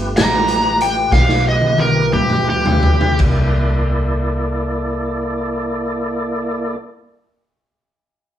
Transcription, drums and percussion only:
0.17 snare loud
0.17 closed hi-hat medium
0.48 closed hi-hat medium
0.80 closed hi-hat medium
1.12 kick medium
1.12 snare medium
1.29 snare medium
1.62 high tom medium
1.78 high tom medium
2.13 mid tom medium
2.30 mid tom medium
2.66 floor tom medium
2.83 floor tom medium
3.01 floor tom medium
3.19 kick medium
3.19 crash medium

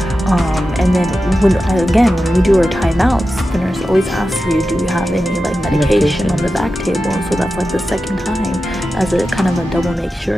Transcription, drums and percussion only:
0.01 closed hi-hat medium
0.10 kick loud
0.10 closed hi-hat medium
0.19 closed hi-hat medium
0.29 closed hi-hat medium
0.38 kick loud
0.38 clap loud
0.38 open hi-hat medium
0.48 closed hi-hat medium
0.57 clap loud
0.57 closed hi-hat medium
0.76 kick loud
0.76 closed hi-hat medium
0.85 closed hi-hat medium
0.95 closed hi-hat medium
1.04 closed hi-hat medium
1.13 kick loud
1.13 closed hi-hat medium
1.32 kick loud
1.32 closed hi-hat medium
1.42 closed hi-hat medium
1.51 kick loud
1.51 closed hi-hat medium
1.60 kick loud
1.60 closed hi-hat medium
1.69 closed hi-hat medium
1.79 closed hi-hat medium
1.88 kick loud
1.88 closed hi-hat medium
1.98 closed hi-hat medium
2.07 clap loud
2.07 closed hi-hat medium
2.26 closed hi-hat medium
2.35 kick medium
2.35 closed hi-hat medium
2.45 closed hi-hat medium
2.54 closed hi-hat medium
2.63 closed hi-hat medium
2.82 kick loud
2.82 closed hi-hat medium
2.91 closed hi-hat medium
3.01 kick loud
3.01 closed hi-hat medium
3.10 kick loud
3.10 closed hi-hat medium
3.19 closed hi-hat medium
3.29 closed hi-hat medium
3.38 kick loud
3.38 clap loud
3.38 open hi-hat loud
3.48 closed hi-hat medium
4.32 closed hi-hat medium
4.41 closed hi-hat medium
4.51 closed hi-hat medium
4.60 closed hi-hat soft
4.70 closed hi-hat medium
4.79 closed hi-hat medium
4.88 closed hi-hat medium
4.98 closed hi-hat soft
5.07 closed hi-hat medium
5.26 closed hi-hat medium
5.35 closed hi-hat medium
5.45 closed hi-hat medium
5.54 closed hi-hat medium
5.63 closed hi-hat medium
5.82 closed hi-hat medium
5.91 closed hi-hat medium
6.01 closed hi-hat medium
6.10 closed hi-hat medium
6.19 closed hi-hat medium
6.29 closed hi-hat medium
6.38 closed hi-hat medium
6.48 closed hi-hat medium
6.57 closed hi-hat medium
6.76 closed hi-hat medium
6.85 closed hi-hat medium
6.95 closed hi-hat medium
7.04 closed hi-hat soft
7.13 closed hi-hat medium
7.32 closed hi-hat medium
7.41 closed hi-hat medium
7.51 closed hi-hat medium
7.60 closed hi-hat soft
7.69 closed hi-hat medium
7.79 closed hi-hat medium
7.88 closed hi-hat medium
7.98 closed hi-hat soft
8.07 closed hi-hat medium
8.26 closed hi-hat medium
8.35 closed hi-hat medium
8.45 closed hi-hat medium
8.54 closed hi-hat medium
8.63 closed hi-hat medium
8.82 closed hi-hat medium
8.91 closed hi-hat medium
9.01 closed hi-hat medium
9.10 closed hi-hat medium
9.19 closed hi-hat medium
9.29 closed hi-hat medium
9.38 clap loud
9.38 closed hi-hat medium
9.48 closed hi-hat soft

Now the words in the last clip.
Um, and then when again when we do our timeouts, the nurse always asks you, "Do you have any like medication on the back table?" So that's like the second time as a kind of a double make sure.